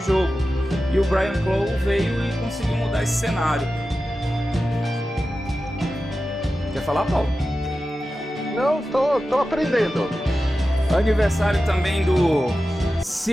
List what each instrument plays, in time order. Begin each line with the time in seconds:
Already playing: steel-string acoustic guitar A4
0.08 fingered electric bass C2, steel-string acoustic guitar C3 G3 C4 E4 C5, lead electric guitar G4, kick, closed hi-hat
0.39 fingered electric bass C2, overdriven electric guitar E3, steel-string acoustic guitar G3 C4 E4 C5, kick, closed hi-hat
0.53 steel-string acoustic guitar C4 E4 C5
0.71 fingered electric bass C2, steel-string acoustic guitar C3 G3 C4 E4 C5, lead electric guitar D5, snare, closed hi-hat
1.02 overdriven electric guitar E3, steel-string acoustic guitar G3 C4 E4, lead electric guitar C5, closed hi-hat
1.06 steel-string acoustic guitar C5
1.19 steel-string acoustic guitar C4 E4 C5
1.34 fingered electric bass A1, overdriven electric guitar C4, kick, closed hi-hat
1.52 steel-string acoustic guitar C4 E4 C5
1.67 fingered electric bass C2, steel-string acoustic guitar G3 C4 E4, closed hi-hat
1.72 steel-string acoustic guitar C5
1.83 steel-string acoustic guitar C4 E4 C5
1.97 fingered electric bass A1, steel-string acoustic guitar C3 G3 C4 E4 C5, lead electric guitar C5, kick, snare, closed hi-hat
2.31 overdriven electric guitar E4, lead electric guitar D5, closed hi-hat
2.61 fingered electric bass A#1, steel-string acoustic guitar A#2 D3 F3 A#3 D4 A#4, kick, closed hi-hat
2.93 fingered electric bass A#1, overdriven electric guitar D3, steel-string acoustic guitar F3 A#3 D4 A#4, lead electric guitar E5, kick, closed hi-hat
3.09 steel-string acoustic guitar F3 A#3 D4 A#4
3.26 fingered electric bass A#1, steel-string acoustic guitar A#2 D3 F3 A#3 D4 A#4, snare, closed hi-hat
3.57 overdriven electric guitar D3, steel-string acoustic guitar F3 A#3 D4 A#4, lead electric guitar F5, closed hi-hat
3.72 steel-string acoustic guitar F3 A#3 D4 A#4
3.90 fingered electric bass G1, overdriven electric guitar D4, kick, closed hi-hat
4.05 steel-string acoustic guitar F3 A#3 D4 A#4
4.19 fingered electric bass A#1, steel-string acoustic guitar F3 A#3 D4 A#4, closed hi-hat
4.35 steel-string acoustic guitar F3 A#3 D4 A#4
4.52 steel-string acoustic guitar A#2 D3 F3 A#3 D4 A#4, fingered electric bass A#2, kick, snare, closed hi-hat
4.70 snare
4.84 overdriven electric guitar F4, lead electric guitar G5, closed hi-hat
5.16 fingered electric bass G1, steel-string acoustic guitar G2 D3 G3 C4 D4 C5, kick, closed hi-hat
5.48 fingered electric bass G1, overdriven electric guitar D3, steel-string acoustic guitar G3 C4 D4 C5, kick, closed hi-hat
5.63 steel-string acoustic guitar G3 C4 D4 C5
5.79 fingered electric bass G1, steel-string acoustic guitar G2 D3 G3 C4 D4 C5, lead electric guitar E5, snare, closed hi-hat
6.11 steel-string acoustic guitar G3 C4 D4 C5, lead electric guitar D5, closed hi-hat
6.27 steel-string acoustic guitar G3 C4 D4 C5
6.43 fingered electric bass F1, overdriven electric guitar D4, lead electric guitar D5, kick, closed hi-hat
6.59 steel-string acoustic guitar G3 C4 D4 C5
6.76 fingered electric bass G1, steel-string acoustic guitar G3 C4 D4 C5, closed hi-hat
6.91 steel-string acoustic guitar G3 C4 D4 C5
7.07 fingered electric bass C2, steel-string acoustic guitar G2 D3 G3 C4 D4 C5, lead electric guitar E5, kick, snare, closed hi-hat
7.23 steel-string acoustic guitar G3 C4 D4 C5
7.39 fingered electric bass D2, steel-string acoustic guitar D3 A3 D4 F#4 A4, lead electric guitar F#5, kick, closed hi-hat
7.71 overdriven electric guitar D3
8.04 steel-string acoustic guitar A3 D4 F#4 A4
8.19 steel-string acoustic guitar D4 F#4 A4
8.35 steel-string acoustic guitar D3 A3 D4 F#4 A4
8.66 overdriven electric guitar D3, steel-string acoustic guitar A3 D4 F#4 A4
8.83 steel-string acoustic guitar D4 F#4 A4
8.98 overdriven electric guitar D4
9.15 steel-string acoustic guitar D4 F#4 A4
9.29 steel-string acoustic guitar A3 D4 F#4 A4
9.45 steel-string acoustic guitar D4 F#4 A4
9.62 steel-string acoustic guitar D3 A3 D4 F#4 A4, lead electric guitar C5, snare
9.78 steel-string acoustic guitar D4 F#4 A4, lead electric guitar D5, snare
9.93 overdriven electric guitar F#4, snare
10.11 snare
10.25 fingered electric bass C2, steel-string acoustic guitar C3 E3 G3 C4 D4 G4, grand piano E4 C5 D5, lead electric guitar E5, kick, crash
10.57 fingered electric bass C2, steel-string acoustic guitar G3 C4 D4 G4, snare, closed hi-hat
10.89 fingered electric bass C2, grand piano E4 C5 E5, snare, closed hi-hat
11.05 steel-string acoustic guitar C3 E3 G3 C4 D4 G4
11.19 fingered electric bass E2, overdriven electric guitar C3 E3 G4, steel-string acoustic guitar G3 C4 D4, kick, closed hi-hat
11.23 steel-string acoustic guitar G4, lead electric guitar E5
11.37 steel-string acoustic guitar G3 C4 D4 G4, snare
11.51 fingered electric bass D#2, steel-string acoustic guitar D#3 G3 A#3 D#4 G4, grand piano G4 A#4 D#5, kick, closed hi-hat
11.55 lead electric guitar F5
11.71 steel-string acoustic guitar A#3 D#4 G4
11.83 fingered electric bass D#2, steel-string acoustic guitar G3, grand piano G4 A#4 D#5, closed hi-hat
11.87 steel-string acoustic guitar A#3 D#4 G4, lead electric guitar G5
12.02 snare
12.12 grand piano G4 A#4 D#5, closed hi-hat
12.16 fingered electric bass C3, steel-string acoustic guitar D#3 G3 A#3 D#4 G4, snare
12.46 fingered electric bass F2, overdriven electric guitar D#3 D#4 G4, steel-string acoustic guitar G3, closed hi-hat
12.51 steel-string acoustic guitar A#3 D#4 G4, lead electric guitar E5
12.64 steel-string acoustic guitar A#3 D#4 G4
12.77 fingered electric bass E1, overdriven electric guitar E2 B2, steel-string acoustic guitar E3, grand piano G4 B4 E5, kick, closed hi-hat
12.81 steel-string acoustic guitar G3 B3 E4 G4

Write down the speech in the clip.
jogo. E o Brian Clough veio e conseguiu mudar esse cenário. Quer falar, Paulo? Não, tô, tô aprendendo. Aniversário também do. Se